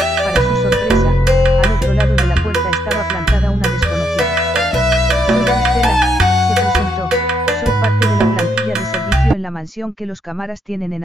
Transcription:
Already playing: E2
0.00 G4 E5
0.17 D5, high timbale
0.35 B1 B4, high timbale
0.72 G1 D5, high timbale
0.90 F1 B4, high timbale, low timbale
1.27 C4, high timbale
1.45 high timbale
1.64 E4, high timbale
1.81 C2 C5
2.00 high timbale
2.18 F4, high timbale
2.36 E2, high timbale
2.54 B4, high timbale
2.73 high timbale
2.91 E4, high timbale
3.10 high timbale
3.27 B1 G#4, high timbale
3.64 B4, high timbale
3.82 E2 G#4 D5, high timbale
4.19 B3 E5, high timbale
4.37 high timbale
4.55 D4 F5, high timbale
4.73 B1 B4 E5
4.92 high timbale
5.10 E4 D5, high timbale
5.28 B1, high timbale, low timbale
5.47 B4 F#5, high timbale
5.65 high timbale
5.83 D#4 A5, high timbale
6.02 G#5, high timbale
6.20 F#2 F#4 F#5, high timbale
6.56 B4, high timbale
6.75 E2 F#4, high timbale
7.11 B3, high timbale
7.29 high timbale
7.48 D4, high timbale
7.66 G#2 B4
7.84 high timbale
8.02 E4, high timbale
8.20 A2, high timbale, low timbale
8.39 C5, high timbale
8.58 high timbale
8.75 E4, high timbale
8.94 high timbale
9.11 C2 G4, high timbale
9.30 high timbale

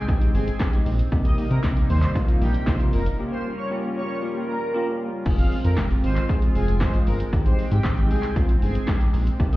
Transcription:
Already playing: G#3 C4 G5
0.08 G#3 C4 D#4 G4, kick, shaker
0.21 closed hi-hat, shaker
0.34 G1 G#4, open hi-hat, shaker
0.48 closed hi-hat, shaker
0.60 G#3 C4 D#4 G4, kick, snare, clap, shaker
0.73 closed hi-hat, shaker
0.86 A#1, open hi-hat, shaker
0.99 closed hi-hat, shaker
1.12 C2 C3 G3 A#3 C4 D#4 G4, kick, shaker
1.25 D#5, closed hi-hat, shaker
1.38 open hi-hat, shaker
1.51 C3 A#4, closed hi-hat, shaker
1.63 C2 A#3 C4 D#4 G4, kick, snare, clap, shaker
1.77 closed hi-hat, shaker
1.89 D#2 C5, open hi-hat, shaker
2.02 clap, closed hi-hat, shaker
2.15 A#3 C4 D#4 F4, kick, shaker
2.28 closed hi-hat, shaker
2.41 A#1 G4, open hi-hat, shaker
2.54 closed hi-hat, shaker
2.67 C2 A#3 C4 D#4 F4 C5, kick, snare, clap, shaker
2.80 closed hi-hat, shaker
2.93 F1 A#4, open hi-hat, shaker
3.06 closed hi-hat, shaker
3.19 G3 A#3 C#4 F4 G4 A#4
3.32 C5
3.58 C#5
3.71 A#3 C#4 F4 G4
3.96 C#5
4.22 A#3 C#4 F4 G4
4.48 A#4
4.74 A#3 C#4 F4 G4
5.26 F1 G#3 C4 F4 G#4, kick, crash, shaker
5.39 F5, closed hi-hat, shaker
5.52 open hi-hat, shaker
5.65 F2 A#4, closed hi-hat, shaker
5.77 F1 G#3 C4 F4 G4, kick, snare, clap, shaker
5.91 closed hi-hat, shaker
6.03 G#1 C5, open hi-hat, shaker
6.16 clap, closed hi-hat, shaker
6.29 G#3 C4 F4 G#4, kick, shaker
6.42 closed hi-hat, shaker
6.55 F1 G#4, open hi-hat, shaker
6.68 closed hi-hat, shaker
6.80 G#1 G#3 C4 F4 G#4 C5, kick, snare, clap, shaker
6.94 closed hi-hat, shaker
7.07 G1 A#4, open hi-hat, shaker
7.20 closed hi-hat, shaker
7.33 G#1 G#3 C4 D#4 G4 G5, kick, shaker
7.46 C5, closed hi-hat, shaker
7.59 open hi-hat, shaker
7.71 G#2 G4, closed hi-hat, shaker
7.84 G#1 G#3 C4 D#4 G4, kick, snare, clap, shaker
7.97 closed hi-hat, shaker
8.11 C2 G#4, open hi-hat, shaker
8.23 clap, closed hi-hat, shaker
8.36 G#3 C4 D#4 F4, kick, shaker
8.49 closed hi-hat, shaker
8.62 G1 G#4, open hi-hat, shaker
8.75 closed hi-hat, shaker
8.87 G#3 C4 D#4 G4, kick, snare, clap, shaker
9.01 closed hi-hat, shaker
9.14 A#1, open hi-hat, shaker
9.27 closed hi-hat, shaker
9.40 C2 C3 G3 A#3 C4 D#4 G4, kick, shaker
9.53 D#5, closed hi-hat, shaker

